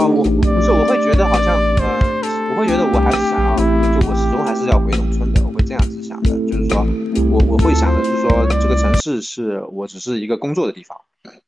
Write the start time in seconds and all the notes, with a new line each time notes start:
Already playing: A3 D4 E4 C5
0.00 D#4 G4
0.24 A1, cross-stick, closed hi-hat
0.41 A#1 A3 C4 G4, kick, closed hi-hat
0.46 D5
0.88 closed hi-hat
1.13 A1 D5, kick, cross-stick, closed hi-hat
1.34 cross-stick, closed hi-hat
1.77 C5, kick, closed hi-hat
2.01 kick, closed hi-hat
2.23 A4, closed hi-hat
2.65 C2 A3 C4 D4 G4, closed hi-hat
2.69 G4
2.93 C2, cross-stick, closed hi-hat
3.11 A#1, cross-stick, closed hi-hat
3.38 A#1
3.55 A1 A3 C4 E4 G4, closed hi-hat
3.83 cross-stick, closed hi-hat
4.01 G4, kick, closed hi-hat
4.47 closed hi-hat
4.72 A1, kick
4.92 cross-stick, closed hi-hat
5.36 kick, closed hi-hat
5.59 kick
5.79 kick, closed hi-hat
6.22 G1 A3 C4 E4, kick, closed hi-hat
6.26 A4
6.52 G1, closed hi-hat
6.70 A1, cross-stick, closed hi-hat
7.13 A3 C4 E4 G4, closed hi-hat
7.17 C2
7.40 kick
7.57 D2 A3 C4 E4 F4, kick, closed hi-hat
7.61 A4
7.86 C5
8.04 closed hi-hat
8.30 C2, kick
8.44 C#5
8.50 D5, cross-stick, closed hi-hat
8.94 kick, closed hi-hat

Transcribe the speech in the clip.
啊，我不是，我会觉得好像，呃，我会觉得我还是想要，我就我始终还是要回农村的，我会这样子想的，就是说我我会想的是说，这个城市是我只是一个工作的地方。